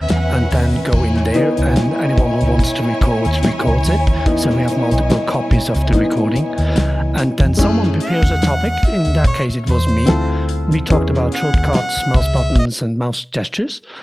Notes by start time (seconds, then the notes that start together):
Already playing: B3 C#4 E4 G#4 B4 E5
0.09 E2, snare, closed hi-hat, high conga
0.14 F#5
0.51 D#2, open hi-hat
0.74 high conga
0.92 E2 E4 C#5 G#5, kick, crash, muted conga
1.16 snare, closed hi-hat
1.34 E3 B3 D#4, closed hi-hat
1.57 C#2, closed hi-hat
1.76 snare, closed hi-hat, high conga
2.18 muted fingered electric bass stroke, kick, closed hi-hat, low conga
2.41 C#2, closed hi-hat
2.59 kick, closed hi-hat, muted conga, low conga
3.01 muted fingered electric bass stroke, kick, closed hi-hat, muted conga
3.25 D#2, closed hi-hat
3.43 snare, closed hi-hat, high conga
3.65 C#2, closed hi-hat, high conga
3.85 D#2, open hi-hat
4.07 kick, closed hi-hat, high conga
4.26 E2 E3 B3 D#4, kick, closed hi-hat, muted conga
4.50 snare
4.68 closed hi-hat
4.91 B1, closed hi-hat
5.10 snare, closed hi-hat, high conga
5.34 closed hi-hat
5.51 muted fingered electric bass stroke, kick, closed hi-hat, low conga
5.74 C#2, closed hi-hat
5.93 E3 B3 D#4, kick, closed hi-hat
6.17 closed hi-hat
6.35 muted fingered electric bass stroke, closed hi-hat, muted conga
6.58 D#2, closed hi-hat
6.76 C#2, snare, closed hi-hat, high conga
6.99 high conga
7.18 closed hi-hat
7.40 F2, kick, closed hi-hat, high conga
7.57 F#2 G#3 C#4 E4, kick, crash, muted conga
7.62 A3 G#4
7.83 snare
8.00 F#5, closed hi-hat
8.23 E2, kick, closed hi-hat
8.42 snare, closed hi-hat, high conga
8.65 closed hi-hat
8.83 E5, muted fingered electric bass stroke, kick, closed hi-hat
9.05 D#2, closed hi-hat
9.24 C#5, kick, closed hi-hat, low conga
9.49 muted fingered electric bass stroke
9.66 E2 C5, closed hi-hat, muted conga
9.88 closed hi-hat
10.06 D2 C4 E4 F4 A4, snare, closed hi-hat, high conga
10.49 closed hi-hat
10.71 closed hi-hat, high conga
10.88 E2 B3 C#4 E4, kick, closed hi-hat, muted conga
10.93 G#4
11.14 snare
11.32 F#5, closed hi-hat
11.54 D#2, kick, closed hi-hat
11.73 F#5, snare, closed hi-hat, high conga
11.97 muted fingered electric bass stroke, closed hi-hat
12.14 C#2 E5, kick, closed hi-hat
12.37 closed hi-hat
12.56 D#5, kick, closed hi-hat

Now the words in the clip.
and then go in there and anyone who wants to record records it. So we have multiple copies of the recording. And then someone prepares a topic. In that case, it was me. We talked about shortcuts, mouse buttons, and mouse gestures.